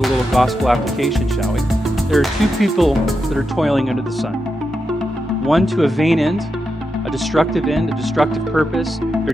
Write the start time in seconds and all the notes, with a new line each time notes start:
Already playing: A1
0.05 A3, kick, clap, cabasa
0.20 F4, muted conga
0.32 A1 A3, low conga, cabasa
0.48 A4, cabasa
0.60 A3, kick, cabasa
0.75 D4, low conga
0.87 A3, muted conga, low conga, cabasa
1.02 F4, high conga, cabasa
1.15 A1 A3, kick, cabasa
1.30 F4, muted conga, cabasa
1.43 A3, cabasa
1.58 D4, high conga, cabasa
1.70 A3, kick, cabasa
1.85 E4, low conga, cabasa
1.97 F1 A3, muted conga, cabasa
2.13 F4, cabasa
2.25 G#3, kick, clap, cabasa
2.40 C#4, high conga, low conga, cabasa
2.52 A3, muted conga, cabasa
2.68 F4, cabasa
2.80 F1 D#4, kick, cabasa
2.95 A3, low conga
3.08 G#4, high conga, low conga, cabasa
3.23 D#4, high conga, cabasa
3.35 A1 A3
3.51 C4
3.63 A3
3.79 D4
3.91 A3
4.06 F4
4.19 A3
4.34 C4
4.46 A3
4.61 D4
4.74 A3
4.89 F4
5.01 A3
5.17 C4
5.29 A3
5.45 D4
5.56 A1 A3
5.72 F4
5.84 A3
5.99 C4
6.11 A3
6.27 D4
6.39 A3
6.54 F4
6.66 A3
6.81 C4
6.94 A3
7.08 D4
7.21 A3
7.37 F4
7.49 A3
7.64 C4
7.76 A1 A3
7.91 C4
8.03 A3
8.19 E4
8.31 A3
8.47 A4
8.59 A3
8.74 C4
8.87 A3
9.02 E4
9.14 A3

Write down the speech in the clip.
a little gospel application, shall we? There are two people that are toiling under the sun. One to a vain end, a destructive end, a destructive purpose. They're